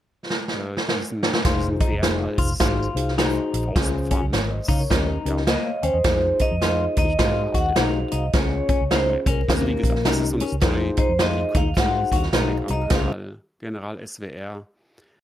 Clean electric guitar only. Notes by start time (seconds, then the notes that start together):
1.46 F4
1.81 D#4
2.39 F4
2.60 F4
3.18 D#4
4.11 C#4
4.68 D#4
4.90 D#4
5.48 A#3
5.83 C#4
6.41 D#4
6.62 F4
6.98 D#4
7.20 F4
7.55 F#4
7.76 D#4
8.12 D#4
8.69 C#4
8.92 D#4
9.27 C#4
9.49 A#3
10.06 D#4
10.41 C#4
10.98 D#4
11.20 F4
11.55 D#4
11.78 F4
12.13 F#4
12.34 D#4
12.71 D#4